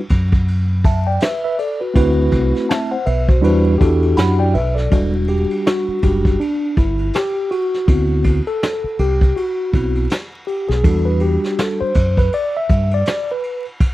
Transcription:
0.09 F#2, kick, ride
0.32 kick, ride
0.48 ride
0.84 E5 A5, kick, ride
1.07 D5 G5
1.20 B4 E5, snare, hi-hat pedal, ride
1.44 B4 E5
1.59 A4 D5, ride
1.80 F#4 B4
1.94 D2 A3 C4 E4 F#4 B4, kick, ride
2.31 C2, kick, ride
2.55 snare, ride
2.69 E5 A5, snare, hi-hat pedal, ride
2.91 C5 F#5
3.06 B1 B4 E5, ride
3.28 F#4 C5, kick, ride
3.41 E2 G3 D4 E4 F#4 B4, ride
3.78 E2 D4 E4 F#4 G4 A4, kick, ride
4.02 ride
4.17 F#2 F#5 B5, snare, hi-hat pedal, ride
4.39 D5 G5
4.54 B1 B4 E5, ride
4.75 A4 D5, snare, ride
4.91 E1 G3 D4 F#4, kick, ride
5.27 G4, ride
5.50 ride
5.66 F#4, snare, hi-hat pedal, ride
5.88 muted fingered electric bass stroke
6.02 F#1 G3 D4 F#4 G4, kick, ride
6.25 kick, ride
6.40 D4, ride
6.77 G1 E4, kick, ride
6.99 ride
7.13 G4, snare, hi-hat pedal, ride
7.51 F#4, ride
7.74 snare
7.88 D2 B3 C4 E4 F#4, kick, ride
8.24 kick, ride
8.46 A4, ride
8.63 snare, hi-hat pedal, ride
8.84 muted fingered electric bass stroke
8.99 C2 G4, ride
9.21 kick, ride
9.36 F#4, ride
9.73 B1 B3 C4 E4 F#4, kick, ride
9.95 ride
10.10 snare, hi-hat pedal, ride
10.47 G4, ride
10.69 B1 G#4, snare
10.83 E2 G3 D4 F#4 A4, kick, ride
11.05 B4
11.20 G4, ride
11.44 snare
11.58 A4, snare, hi-hat pedal, ride
11.81 C5, muted fingered electric bass stroke
11.94 F#2, kick, ride
12.17 B4, kick, ride
12.32 D5, ride
12.57 E5
12.69 G2, kick, ride
12.91 D5, ride
13.06 snare, hi-hat pedal, ride
13.31 B4
13.43 ride
13.65 ride
13.80 kick, ride

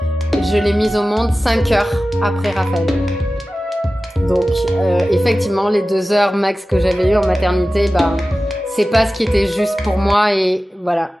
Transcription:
Already playing: C#5
0.01 D#2
0.21 finger snap, closed hi-hat
0.33 F#5, kick, snare
0.65 D#2
0.85 D#1, closed hi-hat
1.17 C#2, closed hi-hat
1.29 kick
1.49 closed hi-hat
1.55 B4
1.61 F#2 A#4, kick
1.81 closed hi-hat
1.93 kick
2.12 F#2, closed hi-hat
2.44 finger snap
2.52 finger snap
2.56 F#2 B4, finger snap
2.63 finger snap
2.67 finger snap
2.76 closed hi-hat
2.88 C#5, kick, snare
3.08 finger snap
3.20 F#1, kick
3.40 closed hi-hat
3.47 F#5
3.52 E5
3.72 closed hi-hat
3.84 kick
4.04 finger snap, closed hi-hat
4.16 F#2 A#4, kick
4.36 closed hi-hat
4.42 closed hi-hat
4.48 kick, closed hi-hat
4.58 closed hi-hat
4.68 F#2, finger snap, closed hi-hat
5.00 finger snap
5.12 F#2 B4
5.32 finger snap
5.44 C#5
6.71 C#2 B4, kick
6.91 finger snap, closed hi-hat
6.98 E5
7.03 D#5, kick
7.23 C#2, closed hi-hat
7.35 C#5, finger snap
7.67 C#2
7.87 closed hi-hat
7.99 D#5, kick, snare
8.19 finger snap
8.31 G#1 C#5, kick
8.51 finger snap, closed hi-hat
8.63 B4
8.83 closed hi-hat
8.95 finger snap, kick
9.15 closed hi-hat
9.27 C#2 B4, finger snap, kick
9.53 closed hi-hat
9.59 D#5
9.78 C#2, finger snap
9.84 closed hi-hat
9.91 C#5
10.10 finger snap

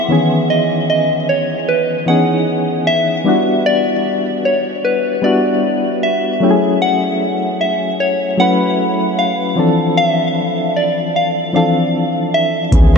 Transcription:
Already playing: F#3 B3 C4 E4 G#4 E5
0.08 D#3 E3 B3 C#4 G#4
0.50 D#5
0.90 D#5
1.29 C#5
1.69 B4
2.06 E3 B3 C#4 D#4 G#4 F#5
2.87 E5
3.24 G3 B3 D4 E4 F#4
3.66 D5
4.45 C#5
4.85 B4
5.22 G3 B3 D4 E4 F#4 D5
6.03 E5
6.40 F#3 A3 C#4 E4 G4
6.50 G#4
6.82 F#5
7.61 E5
8.00 C#5
8.37 F#3 A3 C#4 E4 B4 F#5
9.19 F5
9.55 E3 F3 C4 D4 A4
9.97 E5
10.76 D5
11.16 F5
11.53 E3 F3 C4 D4 A4 F5
12.34 E5
12.71 C#2 D#3 E3 B3 C#4 G#4, kick, closed hi-hat

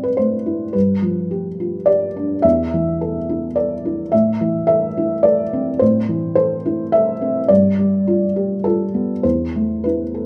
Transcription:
Already playing: A2 A3 C4 E4 D5
0.03 B4
0.17 A3 C5
0.46 E4
0.73 G2 B4
1.02 F3
1.31 G4
1.60 F4
1.86 G4 D5
2.16 D4
2.42 E2 E5
2.74 E3
3.01 A4
3.29 E4
3.56 A4 D5
3.85 E4
4.12 A2 E5
4.41 E3
4.67 A4 E5
4.97 E4
5.23 A4 D5
5.53 C4
5.79 A2 C5
6.09 E3
6.35 A4 C5
6.66 E4
6.92 A4 E5
7.21 C4
7.48 G2 D5
7.79 G3
8.07 F4
8.36 G4
8.64 F4 A4
8.94 B3
9.23 E2 C5
9.56 A3
9.84 E4 B4
10.14 A4

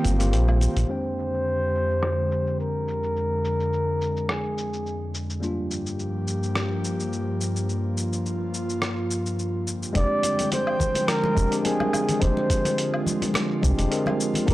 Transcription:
Already playing: D#3 A#3 C4 F4 G4
0.04 G1 A#3 C4 F4 G4, kick, closed hi-hat, high conga, cabasa
0.18 A#3 C4 F4 G4, closed hi-hat, muted conga, cabasa
0.31 A#1 A#3 C4 F4 C5, closed hi-hat, cabasa
0.48 high conga, low woodblock
0.61 closed hi-hat, muted conga, cabasa
0.76 A#1, closed hi-hat, low conga, cabasa
0.87 F2 D3 G#3 C4 D4 G4 C5, cabasa
0.91 G5
1.19 cabasa
1.34 cabasa
1.47 cabasa
1.75 cabasa
1.91 cabasa
2.03 cross-stick, cabasa
2.32 cabasa
2.47 cabasa
2.60 A#4, cabasa
2.88 cabasa
3.03 cabasa
3.17 cabasa
3.45 cabasa
3.60 cabasa
3.73 cabasa
4.02 cabasa
4.17 cabasa
4.29 G#4, cross-stick, cabasa
4.58 cabasa
4.73 cabasa
4.86 cabasa
5.15 cabasa
5.30 cabasa
5.40 G2 F3 G3 A#3 D4 F4 G4, cabasa
5.71 cabasa
5.87 cabasa
5.99 cabasa
6.28 cabasa
6.43 cabasa
6.55 cross-stick, cabasa
6.85 cabasa
7.00 cabasa
7.13 cabasa
7.41 cabasa
7.56 cabasa
7.69 F4, cabasa
7.98 cabasa
8.13 cabasa
8.26 cabasa
8.54 cabasa
8.70 cabasa
8.82 cross-stick, cabasa
9.11 cabasa
9.26 cabasa
9.39 cabasa
9.67 cabasa
9.83 cabasa
9.93 F1 D3 F3 G#3 C4 D4 G4 D5 G5, kick, closed hi-hat, high conga, cabasa
10.23 closed hi-hat, muted conga, cabasa
10.39 closed hi-hat, high conga, cabasa
10.52 C5, closed hi-hat, muted conga, cabasa
10.67 low woodblock
10.80 kick, low conga, cabasa
10.95 closed hi-hat, muted conga, high conga, cabasa
11.08 A#4, cross-stick, closed hi-hat, cabasa
11.24 muted conga
11.35 F1 G#3 C4 D4 G4, kick, high conga, cabasa
11.51 G#3 C4 D4 G4, closed hi-hat, cabasa
11.59 A#4
11.64 G#3 C4 D4 G#4 A#4, closed hi-hat, muted conga, cabasa
11.80 high conga, low woodblock
11.93 muted conga, cabasa, low woodblock
12.09 closed hi-hat, low conga, cabasa
12.19 F1 G#3 C4 D4 F4 C5, kick, closed hi-hat, high conga, cabasa
12.23 G4
12.37 muted conga
12.50 kick, closed hi-hat, cabasa
12.65 closed hi-hat, muted conga, high conga, cabasa
12.78 closed hi-hat, cabasa
12.94 low woodblock
13.06 muted conga, low conga, cabasa
13.22 closed hi-hat, high conga, cabasa
13.34 cross-stick, closed hi-hat, muted conga, cabasa
13.62 C2 G#3 C4 D4 G4, kick, high conga, cabasa
13.77 F1 G#3 C4 D4 G4, closed hi-hat, muted conga, cabasa
13.90 G#3 C4 D4 A#4, closed hi-hat, cabasa
14.06 muted conga, high conga, low woodblock
14.21 cabasa
14.34 closed hi-hat, low conga, cabasa
14.46 G1 G3 A#3 D4 F4 G4 A#4, kick, closed hi-hat, muted conga, high conga, cabasa

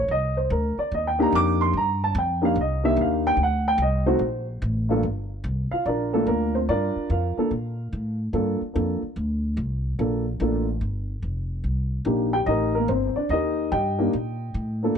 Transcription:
0.08 C2 D#5
0.37 C5
0.50 D2 A#4
0.77 D5, muted upright bass stroke
0.92 D#2 D#5
1.07 G5
1.19 A#3 D4 D#4 G4 A#5
1.32 F2 D6
1.61 C6
1.73 G2 A#5
2.04 A5
2.15 F2 G5
2.42 A#3 D4 D#4 G4 F5
2.55 C2
2.61 D#5
2.84 A#3 D4 D#4 G4 E5
2.96 D#2
3.01 F5
3.27 G5
3.37 D2
3.43 F#5
3.68 G5
3.78 C2
3.82 D#5
4.06 A3 C4 D#4 F#4 C5
4.19 A#1
4.62 A1
4.89 G2 A#3 D4 F4 A4
5.03 G1
5.44 C2
5.71 F4 F5, muted upright bass stroke
5.86 A#1 D4 F4 A#4 D5
6.13 A3 A#3 D4 F4 A4
6.27 D2 A#3 A#4
6.55 C4 C5
6.69 G2 D4 F4 A#4 D5
6.96 muted upright bass stroke
7.10 F2 F4 A#4 F5
7.37 A#3 D4 F4 A4, muted upright bass stroke
7.51 A#2
7.93 A2
8.33 G2 A#3 D4 F4 A4
8.61 muted upright bass stroke
8.74 F2 A#3 D4 F4 A4
9.02 muted upright bass stroke
9.16 D2
9.57 C2
9.99 A#1 A#3 D4 F4 A4
10.40 A1 A#3 D4 F4 A4
10.81 G1
11.22 F1
11.64 C2
12.05 A#1 A#3 D4 D#4 G4
12.33 G4 G5
12.46 A1 D#4 G4 A#4 D#5
12.75 A#3 A#4
12.88 G1 C4 C5
13.16 D4 D5, muted upright bass stroke
13.29 D#2 D#4 G4 A#4 D#5
13.72 G2 G4 D#5 G5
13.98 A#3 D4 D#4 G4
14.13 A#2
14.54 A2
14.83 A#3 D4 F4 A4

